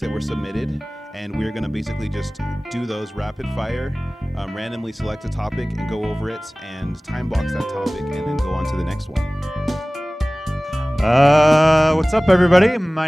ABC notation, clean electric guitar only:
X:1
M:7/8
L:1/8
Q:1/4=115
K:Dm
V:1 name="Clean electric guitar"
C F2 D2 D2 | D C D F G2 E | C F2 E2 E2 | E D E F G2 E |
C F2 D2 D2 | D C D F G2 E | C F2 D2 C2 |]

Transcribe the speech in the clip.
that were submitted, and we're going to basically just do those rapid fire, um, randomly select a topic and go over it, and time box that topic, and then go on to the next one. Uh, what's up, everybody? My